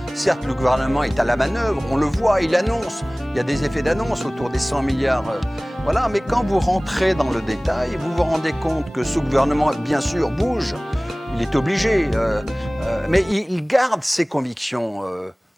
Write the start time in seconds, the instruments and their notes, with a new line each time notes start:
Already playing: reed electric piano D3 A#3 C4 F4, string section D4 A#4 F5, tenor saxophone F4
0.06 clean electric guitar C4 F4 A#4 D5, tenor saxophone D4, cross-stick, closed hi-hat
0.26 high conga
0.41 fingered electric bass A1, tenor saxophone C4, muted clean electric guitar stroke, closed hi-hat
0.59 muted clean electric guitar stroke, low conga
0.74 fingered electric bass G#1, reed electric piano D#3 G#3 C4 G4, string section C4 G#4 D#5, clean electric guitar D#4 G4 C5 D#5, closed hi-hat, muted conga, high conga
1.08 reed electric piano D#3 G#3 C4 G4, muted clean electric guitar stroke, kick, closed hi-hat, high conga
1.29 clean electric guitar D#4 G4 C5 F5, high conga
1.43 fingered electric bass C2, reed electric piano C3 C#3 A#3 E4, string section C#4 A#4 E5, tenor saxophone C#4, muted clean electric guitar stroke, cross-stick, closed hi-hat
1.63 muted clean electric guitar stroke, low conga
1.79 fingered electric bass G1, clean electric guitar C#4 G4 A#4 E5, cross-stick, closed hi-hat, high conga
1.98 muted clean electric guitar stroke
2.11 fingered electric bass F1, reed electric piano F3 G3 A3, string section C4 A4 F5, kick, closed hi-hat
2.15 tenor saxophone C4, reed electric piano G4
2.33 muted conga
2.48 clean electric guitar C4 G4 A4 E5, cross-stick, closed hi-hat, high conga
2.67 fingered electric bass A1, kick
2.82 clean electric guitar C4 G4 A4 E5, tenor saxophone E4, muted fingered electric bass stroke, cross-stick, closed hi-hat
3.02 fingered electric bass C2, muted conga, high conga
3.16 tenor saxophone D4, muted clean electric guitar stroke, closed hi-hat
3.36 muted clean electric guitar stroke, low conga
3.50 fingered electric bass G1, reed electric piano B2 F3 A3 E4, clean electric guitar B3 F4 A4 E5, string section B3 A4 E5, tenor saxophone E4, closed hi-hat, muted conga, high conga
3.85 reed electric piano A#2 F3 A3 G4, tenor saxophone F4, muted clean electric guitar stroke, closed hi-hat, high conga
3.91 reed electric piano B2
4.03 clean electric guitar B3 F4 A4 F5, high conga
4.20 muted clean electric guitar stroke, cross-stick, closed hi-hat, muted conga
4.24 tenor saxophone G4
4.39 muted clean electric guitar stroke, low conga
4.54 fingered electric bass B1, clean electric guitar B3 F4 A4 E5, kick, closed hi-hat, high conga
4.74 muted clean electric guitar stroke
4.89 fingered electric bass C2, reed electric piano C3 F3 A#3 D4, string section D4 A#4 G5, tenor saxophone E4, kick, closed hi-hat
5.24 clean electric guitar C4 F4 A#4 D5, closed hi-hat, high conga
5.43 fingered electric bass A#1, tenor saxophone D4, kick
5.57 clean electric guitar C4 F4 A#4 D5, tenor saxophone C4, muted fingered electric bass stroke, cross-stick, closed hi-hat, muted conga
5.78 fingered electric bass G1, muted conga, high conga
5.93 muted clean electric guitar stroke, kick, closed hi-hat
6.12 muted clean electric guitar stroke, low conga
6.25 fingered electric bass G#1, reed electric piano C3 G3 G#3 D#4, clean electric guitar D#4 G4 C5 D#5, string section D#4 C5 G#5, closed hi-hat, high conga
6.47 muted conga
6.60 reed electric piano C3 G3 G#3 A#3, muted clean electric guitar stroke, kick, closed hi-hat, high conga
6.80 clean electric guitar D#4 G4 C5 F5, high conga
6.95 fingered electric bass C2, reed electric piano C3 C#3 A#3 E4, string section G4 E5 A#5, muted clean electric guitar stroke, snare, muted conga
6.99 tenor saxophone C#4
7.15 muted clean electric guitar stroke, low conga
7.30 fingered electric bass G1, clean electric guitar C#4 G4 A#4 E5, snare, high conga
7.49 muted clean electric guitar stroke, snare
7.63 fingered electric bass F1, reed electric piano F3 A3 G4 E5, string section C5 E5 A5, kick, closed hi-hat
7.67 tenor saxophone E4
7.99 clean electric guitar C4 G4 A4 E5, tenor saxophone F4, cross-stick, closed hi-hat, high conga
8.18 fingered electric bass A1, kick
8.34 clean electric guitar C4 G4 A4 E5, tenor saxophone G4, muted fingered electric bass stroke, cross-stick, closed hi-hat, muted conga
8.52 fingered electric bass C2, muted conga, high conga
8.68 tenor saxophone F4, muted clean electric guitar stroke, closed hi-hat
8.87 muted clean electric guitar stroke, low conga
9.01 fingered electric bass G1, reed electric piano F3 B3 E4, clean electric guitar B3 F4 A4 E5, tenor saxophone D4, string section E4 D5 G5, closed hi-hat, high conga
9.05 reed electric piano A4
9.21 muted conga
9.36 reed electric piano F3 B3 E4 A4, muted clean electric guitar stroke, closed hi-hat, high conga
9.55 clean electric guitar B3 F4 A4 F5, high conga
9.71 tenor saxophone D4, muted clean electric guitar stroke, cross-stick, closed hi-hat, muted conga
9.90 muted clean electric guitar stroke, low conga
10.05 fingered electric bass B1, clean electric guitar B3 F4 A4 E5, kick, closed hi-hat, high conga
10.24 muted clean electric guitar stroke
10.38 fingered electric bass C2, reed electric piano D3 A#3 C4, string section D4 A#4 F5, kick, closed hi-hat, muted conga
10.42 reed electric piano F4, tenor saxophone F4
10.74 clean electric guitar C4 F4 A#4 D5, tenor saxophone G4, closed hi-hat, high conga
10.93 fingered electric bass A#1, tenor saxophone F4, kick
11.08 clean electric guitar C4 F4 A#4 D5, muted fingered electric bass stroke, cross-stick, closed hi-hat
11.27 fingered electric bass G1, high conga
11.43 tenor saxophone G4, muted clean electric guitar stroke, closed hi-hat
11.62 muted clean electric guitar stroke, low conga
11.76 fingered electric bass G#1, reed electric piano D#3 G#3 C4 G4, string section G#3 C4 D#5, clean electric guitar D#4 G4 C5 D#5, closed hi-hat, muted conga, high conga
12.10 reed electric piano D#3 G#3 C4 G4, muted clean electric guitar stroke, kick, closed hi-hat, high conga
12.31 clean electric guitar D#4 G4 C5 F5, high conga
12.44 fingered electric bass C2, reed electric piano C#3 A#3 C4 E4, string section C#4 E4 G5, muted clean electric guitar stroke, cross-stick, closed hi-hat, muted conga
12.49 tenor saxophone C5
12.65 muted clean electric guitar stroke, muted conga, low conga
12.80 fingered electric bass G1, clean electric guitar C#4 G4 A#4 E5, closed hi-hat, high conga
12.99 muted clean electric guitar stroke
13.13 fingered electric bass F1, reed electric piano F3 A3 E4, string section C4 E5, kick, closed hi-hat, muted conga
13.17 reed electric piano G4, string section A4, tenor saxophone A4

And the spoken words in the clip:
Certes, le gouvernement est à la manœuvre, on le voit, il annonce. Il y a des effets d'annonce autour des 100 milliards. voilà, mais quand vous rentrez dans le détail, vous vous rendez compte que ce gouvernement, bien sûr, bouge il est obligé, euh, euh, mais il, garde ses convictions euh,